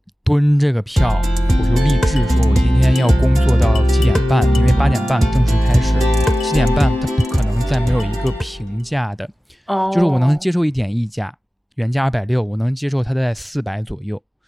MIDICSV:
0, 0, Header, 1, 5, 480
1, 0, Start_track
1, 0, Key_signature, -1, "major"
1, 0, Tempo, 530973
1, 873, Time_signature, 4, 2, 24, 8
1, 11075, End_track
2, 0, Start_track
2, 0, Title_t, "String quartet"
2, 0, Program_c, 0, 48
2, 4707, Note_on_c, 0, 81, 88
2, 4708, Note_on_c, 0, 67, 73
2, 4708, Note_on_c, 0, 72, 65
2, 6611, Note_off_c, 0, 72, 0
2, 6611, Note_off_c, 0, 81, 0
2, 6627, Note_on_c, 0, 77, 72
2, 6628, Note_on_c, 0, 82, 82
2, 8514, Note_off_c, 0, 67, 0
2, 8531, Note_off_c, 0, 77, 0
2, 8531, Note_off_c, 0, 82, 0
2, 11075, End_track
3, 0, Start_track
3, 0, Title_t, "Steel-string acoustic guitar"
3, 0, Program_c, 1, 25
3, 873, Note_on_c, 1, 53, 74
3, 1115, Note_on_c, 1, 64, 52
3, 1353, Note_on_c, 1, 60, 63
3, 1593, Note_on_c, 1, 69, 65
3, 1828, Note_off_c, 1, 53, 0
3, 1831, Note_on_c, 1, 53, 75
3, 2070, Note_off_c, 1, 60, 0
3, 2073, Note_on_c, 1, 60, 58
3, 2308, Note_off_c, 1, 60, 0
3, 2311, Note_on_c, 1, 60, 62
3, 2541, Note_off_c, 1, 64, 0
3, 2551, Note_on_c, 1, 64, 56
3, 2793, Note_on_c, 1, 48, 72
3, 2840, Note_off_c, 1, 64, 0
3, 2841, Note_off_c, 1, 69, 0
3, 3032, Note_on_c, 1, 65, 57
3, 3270, Note_off_c, 1, 53, 0
3, 3274, Note_on_c, 1, 55, 65
3, 3515, Note_on_c, 1, 67, 67
3, 3742, Note_off_c, 1, 48, 0
3, 3752, Note_on_c, 1, 48, 83
3, 3987, Note_off_c, 1, 60, 0
3, 3991, Note_on_c, 1, 58, 62
3, 4231, Note_off_c, 1, 55, 0
3, 4234, Note_on_c, 1, 55, 68
3, 4461, Note_off_c, 1, 65, 0
3, 4472, Note_on_c, 1, 65, 58
3, 4710, Note_off_c, 1, 55, 0
3, 4714, Note_on_c, 1, 57, 84
3, 4760, Note_off_c, 1, 58, 0
3, 4760, Note_off_c, 1, 65, 0
3, 4761, Note_off_c, 1, 48, 0
3, 4951, Note_on_c, 1, 64, 58
3, 5193, Note_on_c, 1, 60, 63
3, 5426, Note_off_c, 1, 67, 0
3, 5430, Note_on_c, 1, 67, 72
3, 5661, Note_off_c, 1, 57, 0
3, 5672, Note_on_c, 1, 57, 78
3, 5901, Note_off_c, 1, 60, 0
3, 5912, Note_on_c, 1, 60, 62
3, 6141, Note_off_c, 1, 60, 0
3, 6152, Note_on_c, 1, 60, 68
3, 6380, Note_off_c, 1, 64, 0
3, 6391, Note_on_c, 1, 64, 61
3, 6633, Note_on_c, 1, 43, 88
3, 6680, Note_off_c, 1, 57, 0
3, 6680, Note_off_c, 1, 60, 0
3, 6680, Note_off_c, 1, 64, 0
3, 6875, Note_on_c, 1, 62, 57
3, 7114, Note_on_c, 1, 53, 70
3, 7141, Note_off_c, 1, 67, 0
3, 7354, Note_on_c, 1, 67, 68
3, 7594, Note_off_c, 1, 43, 0
3, 7598, Note_on_c, 1, 43, 83
3, 7836, Note_on_c, 1, 58, 64
3, 8072, Note_off_c, 1, 53, 0
3, 8075, Note_on_c, 1, 53, 65
3, 8311, Note_off_c, 1, 62, 0
3, 8314, Note_on_c, 1, 62, 60
3, 9054, Note_off_c, 1, 53, 0
3, 9054, Note_off_c, 1, 62, 0
3, 9055, Note_off_c, 1, 43, 0
3, 9055, Note_off_c, 1, 58, 0
3, 9055, Note_off_c, 1, 67, 0
3, 11075, End_track
4, 0, Start_track
4, 0, Title_t, "Sub bass"
4, 0, Program_c, 2, 38
4, 870, Note_on_c, 2, 29, 92
4, 1789, Note_off_c, 2, 29, 0
4, 1833, Note_on_c, 2, 29, 83
4, 2020, Note_off_c, 2, 29, 0
4, 2072, Note_on_c, 2, 36, 89
4, 2630, Note_off_c, 2, 36, 0
4, 2791, Note_on_c, 2, 36, 91
4, 3709, Note_off_c, 2, 36, 0
4, 3991, Note_on_c, 2, 36, 83
4, 4430, Note_off_c, 2, 36, 0
4, 4710, Note_on_c, 2, 33, 100
4, 5629, Note_off_c, 2, 33, 0
4, 5913, Note_on_c, 2, 28, 87
4, 6100, Note_off_c, 2, 28, 0
4, 6632, Note_on_c, 2, 31, 98
4, 7550, Note_off_c, 2, 31, 0
4, 7717, Note_on_c, 2, 29, 91
4, 8272, Note_off_c, 2, 29, 0
4, 8318, Note_on_c, 2, 31, 113
4, 8502, Note_off_c, 2, 31, 0
4, 11075, End_track
5, 0, Start_track
5, 0, Title_t, "Drums"
5, 870, Note_on_c, 9, 36, 89
5, 871, Note_on_c, 9, 42, 41
5, 873, Note_on_c, 9, 82, 38
5, 960, Note_off_c, 9, 36, 0
5, 962, Note_off_c, 9, 42, 0
5, 964, Note_off_c, 9, 82, 0
5, 994, Note_on_c, 9, 82, 28
5, 1084, Note_off_c, 9, 82, 0
5, 1116, Note_on_c, 9, 82, 76
5, 1206, Note_off_c, 9, 82, 0
5, 1235, Note_on_c, 9, 42, 51
5, 1237, Note_on_c, 9, 82, 27
5, 1325, Note_off_c, 9, 42, 0
5, 1327, Note_off_c, 9, 82, 0
5, 1350, Note_on_c, 9, 36, 92
5, 1355, Note_on_c, 9, 42, 43
5, 1357, Note_on_c, 9, 82, 40
5, 1440, Note_off_c, 9, 36, 0
5, 1445, Note_off_c, 9, 42, 0
5, 1447, Note_off_c, 9, 82, 0
5, 1477, Note_on_c, 9, 82, 26
5, 1567, Note_off_c, 9, 82, 0
5, 1594, Note_on_c, 9, 82, 69
5, 1684, Note_off_c, 9, 82, 0
5, 1715, Note_on_c, 9, 42, 54
5, 1716, Note_on_c, 9, 82, 31
5, 1805, Note_off_c, 9, 42, 0
5, 1807, Note_off_c, 9, 82, 0
5, 1831, Note_on_c, 9, 36, 85
5, 1832, Note_on_c, 9, 37, 70
5, 1832, Note_on_c, 9, 42, 41
5, 1834, Note_on_c, 9, 82, 43
5, 1921, Note_off_c, 9, 36, 0
5, 1923, Note_off_c, 9, 37, 0
5, 1923, Note_off_c, 9, 42, 0
5, 1925, Note_off_c, 9, 82, 0
5, 1954, Note_on_c, 9, 75, 68
5, 1956, Note_on_c, 9, 82, 12
5, 2015, Note_off_c, 9, 82, 0
5, 2015, Note_on_c, 9, 82, 15
5, 2045, Note_off_c, 9, 75, 0
5, 2075, Note_off_c, 9, 82, 0
5, 2075, Note_on_c, 9, 82, 69
5, 2136, Note_off_c, 9, 82, 0
5, 2136, Note_on_c, 9, 82, 21
5, 2196, Note_on_c, 9, 42, 55
5, 2197, Note_off_c, 9, 82, 0
5, 2197, Note_on_c, 9, 82, 30
5, 2286, Note_off_c, 9, 42, 0
5, 2288, Note_off_c, 9, 82, 0
5, 2311, Note_on_c, 9, 36, 100
5, 2314, Note_on_c, 9, 42, 40
5, 2316, Note_on_c, 9, 82, 42
5, 2401, Note_off_c, 9, 36, 0
5, 2405, Note_off_c, 9, 42, 0
5, 2407, Note_off_c, 9, 82, 0
5, 2556, Note_on_c, 9, 82, 78
5, 2646, Note_off_c, 9, 82, 0
5, 2672, Note_on_c, 9, 42, 52
5, 2672, Note_on_c, 9, 75, 53
5, 2674, Note_on_c, 9, 82, 31
5, 2694, Note_off_c, 9, 75, 0
5, 2694, Note_on_c, 9, 75, 42
5, 2712, Note_off_c, 9, 75, 0
5, 2712, Note_on_c, 9, 75, 35
5, 2734, Note_off_c, 9, 75, 0
5, 2734, Note_on_c, 9, 75, 27
5, 2752, Note_off_c, 9, 75, 0
5, 2752, Note_on_c, 9, 75, 23
5, 2763, Note_off_c, 9, 42, 0
5, 2765, Note_off_c, 9, 82, 0
5, 2773, Note_off_c, 9, 75, 0
5, 2773, Note_on_c, 9, 75, 18
5, 2791, Note_on_c, 9, 36, 103
5, 2791, Note_on_c, 9, 42, 45
5, 2793, Note_on_c, 9, 82, 43
5, 2863, Note_off_c, 9, 75, 0
5, 2881, Note_off_c, 9, 42, 0
5, 2882, Note_off_c, 9, 36, 0
5, 2883, Note_off_c, 9, 82, 0
5, 2915, Note_on_c, 9, 82, 29
5, 3006, Note_off_c, 9, 82, 0
5, 3033, Note_on_c, 9, 82, 76
5, 3123, Note_off_c, 9, 82, 0
5, 3152, Note_on_c, 9, 42, 49
5, 3154, Note_on_c, 9, 82, 30
5, 3243, Note_off_c, 9, 42, 0
5, 3245, Note_off_c, 9, 82, 0
5, 3271, Note_on_c, 9, 36, 99
5, 3273, Note_on_c, 9, 42, 44
5, 3275, Note_on_c, 9, 82, 43
5, 3362, Note_off_c, 9, 36, 0
5, 3363, Note_off_c, 9, 42, 0
5, 3365, Note_off_c, 9, 82, 0
5, 3394, Note_on_c, 9, 75, 68
5, 3396, Note_on_c, 9, 82, 28
5, 3484, Note_off_c, 9, 75, 0
5, 3486, Note_off_c, 9, 82, 0
5, 3515, Note_on_c, 9, 82, 70
5, 3606, Note_off_c, 9, 82, 0
5, 3634, Note_on_c, 9, 42, 53
5, 3634, Note_on_c, 9, 75, 71
5, 3636, Note_on_c, 9, 82, 32
5, 3725, Note_off_c, 9, 42, 0
5, 3725, Note_off_c, 9, 75, 0
5, 3727, Note_off_c, 9, 82, 0
5, 3751, Note_on_c, 9, 36, 90
5, 3754, Note_on_c, 9, 37, 82
5, 3754, Note_on_c, 9, 42, 41
5, 3756, Note_on_c, 9, 82, 44
5, 3841, Note_off_c, 9, 36, 0
5, 3844, Note_off_c, 9, 37, 0
5, 3844, Note_off_c, 9, 42, 0
5, 3846, Note_off_c, 9, 82, 0
5, 3876, Note_on_c, 9, 82, 28
5, 3966, Note_off_c, 9, 82, 0
5, 3994, Note_on_c, 9, 82, 67
5, 4084, Note_off_c, 9, 82, 0
5, 4113, Note_on_c, 9, 42, 56
5, 4113, Note_on_c, 9, 75, 74
5, 4204, Note_off_c, 9, 42, 0
5, 4204, Note_off_c, 9, 75, 0
5, 4231, Note_on_c, 9, 36, 109
5, 4232, Note_on_c, 9, 42, 41
5, 4234, Note_on_c, 9, 82, 42
5, 4321, Note_off_c, 9, 36, 0
5, 4323, Note_off_c, 9, 42, 0
5, 4325, Note_off_c, 9, 82, 0
5, 4475, Note_on_c, 9, 82, 79
5, 4565, Note_off_c, 9, 82, 0
5, 4594, Note_on_c, 9, 42, 53
5, 4596, Note_on_c, 9, 82, 30
5, 4685, Note_off_c, 9, 42, 0
5, 4687, Note_off_c, 9, 82, 0
5, 4710, Note_on_c, 9, 36, 106
5, 4713, Note_on_c, 9, 42, 40
5, 4715, Note_on_c, 9, 82, 43
5, 4800, Note_off_c, 9, 36, 0
5, 4803, Note_off_c, 9, 42, 0
5, 4805, Note_off_c, 9, 82, 0
5, 4835, Note_on_c, 9, 82, 31
5, 4925, Note_off_c, 9, 82, 0
5, 4955, Note_on_c, 9, 82, 77
5, 5046, Note_off_c, 9, 82, 0
5, 5076, Note_on_c, 9, 82, 15
5, 5114, Note_off_c, 9, 82, 0
5, 5114, Note_on_c, 9, 82, 20
5, 5154, Note_off_c, 9, 82, 0
5, 5154, Note_on_c, 9, 82, 23
5, 5190, Note_on_c, 9, 36, 102
5, 5190, Note_on_c, 9, 42, 53
5, 5192, Note_off_c, 9, 82, 0
5, 5192, Note_on_c, 9, 82, 43
5, 5280, Note_off_c, 9, 36, 0
5, 5281, Note_off_c, 9, 42, 0
5, 5283, Note_off_c, 9, 82, 0
5, 5312, Note_on_c, 9, 82, 29
5, 5402, Note_off_c, 9, 82, 0
5, 5430, Note_on_c, 9, 82, 74
5, 5520, Note_off_c, 9, 82, 0
5, 5548, Note_on_c, 9, 42, 48
5, 5578, Note_off_c, 9, 42, 0
5, 5578, Note_on_c, 9, 42, 41
5, 5609, Note_off_c, 9, 42, 0
5, 5609, Note_on_c, 9, 42, 31
5, 5639, Note_off_c, 9, 42, 0
5, 5639, Note_on_c, 9, 42, 27
5, 5668, Note_off_c, 9, 42, 0
5, 5668, Note_on_c, 9, 37, 77
5, 5668, Note_on_c, 9, 42, 39
5, 5670, Note_on_c, 9, 82, 44
5, 5671, Note_on_c, 9, 36, 94
5, 5699, Note_off_c, 9, 42, 0
5, 5699, Note_on_c, 9, 42, 17
5, 5730, Note_off_c, 9, 42, 0
5, 5730, Note_on_c, 9, 42, 15
5, 5758, Note_off_c, 9, 37, 0
5, 5760, Note_off_c, 9, 82, 0
5, 5761, Note_off_c, 9, 36, 0
5, 5789, Note_on_c, 9, 75, 62
5, 5791, Note_on_c, 9, 82, 28
5, 5820, Note_off_c, 9, 42, 0
5, 5880, Note_off_c, 9, 75, 0
5, 5882, Note_off_c, 9, 82, 0
5, 5912, Note_on_c, 9, 82, 73
5, 6002, Note_off_c, 9, 82, 0
5, 6031, Note_on_c, 9, 42, 53
5, 6121, Note_off_c, 9, 42, 0
5, 6150, Note_on_c, 9, 42, 38
5, 6151, Note_on_c, 9, 36, 108
5, 6152, Note_on_c, 9, 82, 41
5, 6240, Note_off_c, 9, 42, 0
5, 6242, Note_off_c, 9, 36, 0
5, 6242, Note_off_c, 9, 82, 0
5, 6393, Note_on_c, 9, 82, 79
5, 6483, Note_off_c, 9, 82, 0
5, 6511, Note_on_c, 9, 42, 22
5, 6511, Note_on_c, 9, 75, 51
5, 6552, Note_off_c, 9, 42, 0
5, 6552, Note_on_c, 9, 42, 28
5, 6592, Note_off_c, 9, 42, 0
5, 6592, Note_on_c, 9, 42, 29
5, 6601, Note_off_c, 9, 75, 0
5, 6631, Note_on_c, 9, 36, 104
5, 6633, Note_off_c, 9, 42, 0
5, 6633, Note_on_c, 9, 42, 39
5, 6635, Note_on_c, 9, 82, 42
5, 6673, Note_off_c, 9, 42, 0
5, 6673, Note_on_c, 9, 42, 41
5, 6712, Note_off_c, 9, 42, 0
5, 6712, Note_on_c, 9, 42, 48
5, 6721, Note_off_c, 9, 36, 0
5, 6725, Note_off_c, 9, 82, 0
5, 6755, Note_on_c, 9, 82, 13
5, 6775, Note_off_c, 9, 82, 0
5, 6775, Note_on_c, 9, 82, 14
5, 6796, Note_off_c, 9, 82, 0
5, 6796, Note_on_c, 9, 82, 19
5, 6802, Note_off_c, 9, 42, 0
5, 6815, Note_off_c, 9, 82, 0
5, 6815, Note_on_c, 9, 82, 18
5, 6834, Note_off_c, 9, 82, 0
5, 6834, Note_on_c, 9, 82, 23
5, 6855, Note_off_c, 9, 82, 0
5, 6855, Note_on_c, 9, 82, 26
5, 6874, Note_off_c, 9, 82, 0
5, 6874, Note_on_c, 9, 82, 78
5, 6965, Note_off_c, 9, 82, 0
5, 6994, Note_on_c, 9, 42, 51
5, 6996, Note_on_c, 9, 82, 33
5, 7085, Note_off_c, 9, 42, 0
5, 7086, Note_off_c, 9, 82, 0
5, 7111, Note_on_c, 9, 36, 101
5, 7114, Note_on_c, 9, 42, 40
5, 7116, Note_on_c, 9, 82, 42
5, 7201, Note_off_c, 9, 36, 0
5, 7204, Note_off_c, 9, 42, 0
5, 7206, Note_off_c, 9, 82, 0
5, 7232, Note_on_c, 9, 75, 67
5, 7234, Note_on_c, 9, 82, 31
5, 7322, Note_off_c, 9, 75, 0
5, 7324, Note_off_c, 9, 82, 0
5, 7354, Note_on_c, 9, 82, 74
5, 7445, Note_off_c, 9, 82, 0
5, 7473, Note_on_c, 9, 42, 48
5, 7473, Note_on_c, 9, 75, 73
5, 7474, Note_on_c, 9, 82, 36
5, 7563, Note_off_c, 9, 42, 0
5, 7563, Note_off_c, 9, 75, 0
5, 7565, Note_off_c, 9, 82, 0
5, 7592, Note_on_c, 9, 36, 105
5, 7596, Note_on_c, 9, 37, 78
5, 7596, Note_on_c, 9, 42, 41
5, 7598, Note_on_c, 9, 82, 45
5, 7682, Note_off_c, 9, 36, 0
5, 7686, Note_off_c, 9, 37, 0
5, 7686, Note_off_c, 9, 42, 0
5, 7688, Note_off_c, 9, 82, 0
5, 7954, Note_on_c, 9, 42, 52
5, 7954, Note_on_c, 9, 75, 72
5, 7956, Note_on_c, 9, 82, 33
5, 8044, Note_off_c, 9, 42, 0
5, 8044, Note_off_c, 9, 75, 0
5, 8046, Note_off_c, 9, 82, 0
5, 8072, Note_on_c, 9, 36, 102
5, 8074, Note_on_c, 9, 42, 40
5, 8076, Note_on_c, 9, 82, 44
5, 8163, Note_off_c, 9, 36, 0
5, 8164, Note_off_c, 9, 42, 0
5, 8166, Note_off_c, 9, 82, 0
5, 8316, Note_on_c, 9, 82, 34
5, 8375, Note_off_c, 9, 82, 0
5, 8375, Note_on_c, 9, 82, 44
5, 8434, Note_on_c, 9, 42, 46
5, 8436, Note_off_c, 9, 82, 0
5, 8436, Note_on_c, 9, 82, 55
5, 8497, Note_off_c, 9, 82, 0
5, 8497, Note_on_c, 9, 82, 60
5, 8525, Note_off_c, 9, 42, 0
5, 8587, Note_off_c, 9, 82, 0
5, 11075, End_track
0, 0, End_of_file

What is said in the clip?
蹲这个票。我就立志说，我今天要工作到七点半，因为八点半正式开始，七点半它不可能再没有一个平价的，哦，就是我能接受一点溢价，原价二百六，我能接受它在四百左右。